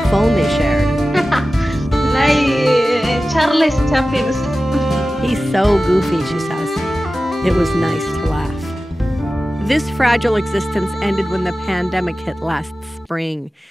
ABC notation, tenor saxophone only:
X:1
M:5/4
L:1/16
Q:1/4=161
K:Dm
V:1 name="Tenor saxophone"
D16 z4 | A6 G2 A4 F3 E D3 C- | C3 C4 D C8- C2 z2 | A6 G6 A3 F E2 G2- |
G16 z2 A2- | A16- A4- | A16- A4 |]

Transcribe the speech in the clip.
phone they shared. Charles Chaplin. He's so goofy, she says. It was nice to laugh. This fragile existence ended when the pandemic hit last spring.